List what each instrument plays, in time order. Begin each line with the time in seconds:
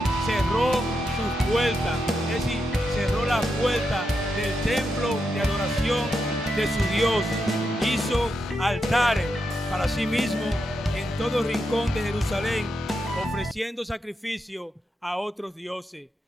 0.05 fingered electric bass E1, distorted electric guitar E2 B2 E3, lead electric guitar B5, kick, crash
0.39 fingered electric bass E1, kick, crash
0.72 fingered electric bass E1, lead electric guitar G5, snare, crash
1.05 fingered electric bass E1, distorted electric guitar E2 B2 E3, crash
1.40 fingered electric bass E1, lead electric guitar G5, kick, crash
1.73 fingered electric bass E1, crash
1.93 snare
2.07 fingered electric bass E2, snare, crash
2.42 fingered electric bass E1, crash
2.73 fingered electric bass G1, distorted electric guitar G2 D3 G3, lead electric guitar B4, kick, crash
3.08 fingered electric bass G1, kick, crash
3.25 lead electric guitar C#5, snare
3.42 fingered electric bass G1, snare, crash
3.73 distorted electric guitar G2 D3 G3, lead electric guitar C#5, crash
3.86 lead electric guitar D5
4.09 fingered electric bass G1, kick, crash
4.43 fingered electric bass G1, crash
4.61 snare
4.77 fingered electric bass G1, snare, crash
5.11 fingered electric bass G2, crash
5.42 fingered electric bass D2, distorted electric guitar D3 A3 D4, lead electric guitar D5, kick, crash
5.77 fingered electric bass D2, lead electric guitar C#5, kick, crash
5.96 snare
6.11 fingered electric bass D2, lead electric guitar D5, snare, crash
6.44 fingered electric bass D2, distorted electric guitar A3 D4, lead electric guitar E5, crash
6.48 distorted electric guitar D3
6.79 fingered electric bass A1, distorted electric guitar A2 E3 A3, kick, snare
6.97 snare
7.14 fingered electric bass A1
7.31 snare
7.46 fingered electric bass A2, snare
7.80 fingered electric bass D2, distorted electric guitar A2 E3 A3, snare
7.99 snare
8.14 fingered electric bass E1, distorted electric guitar E2 B2 E3, kick, open hi-hat
8.48 fingered electric bass E1, distorted electric guitar E2 B2, lead electric guitar G4
8.68 lead electric guitar A4
8.82 fingered electric bass F#1, distorted electric guitar F#2 C#3 F#3, lead electric guitar B4, snare, open hi-hat
9.02 lead electric guitar D5
9.16 fingered electric bass G1, distorted electric guitar G2 D3 G3, lead electric guitar B4, kick
9.35 lead electric guitar D5
9.50 lead electric guitar D5, open hi-hat
9.84 fingered electric bass D2, distorted electric guitar D3 A3 D4, kick
10.18 snare, open hi-hat
10.51 fingered electric bass E1, distorted electric guitar E2 B2 E3, kick
10.85 fingered electric bass G1, distorted electric guitar G2 D3 G3, kick, open hi-hat
11.20 fingered electric bass D2, distorted electric guitar D3 A3 D4
11.54 snare, open hi-hat
11.87 fingered electric bass G1, distorted electric guitar G2 D3 G3, kick
12.21 fingered electric bass E1, distorted electric guitar E2 B2 E3, kick, open hi-hat
12.89 fingered electric bass G1, distorted electric guitar G2 D3 G3, lead electric guitar A5, snare, open hi-hat
13.07 lead electric guitar B5
13.23 fingered electric bass E1, distorted electric guitar E2 B2, lead electric guitar A5
13.41 lead electric guitar E5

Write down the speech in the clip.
Cerró sus puertas, es decir, cerró las puertas del templo de adoración de su Dios. Hizo altares para sí mismo en todo rincón de Jerusalén, ofreciendo sacrificio a otros dioses.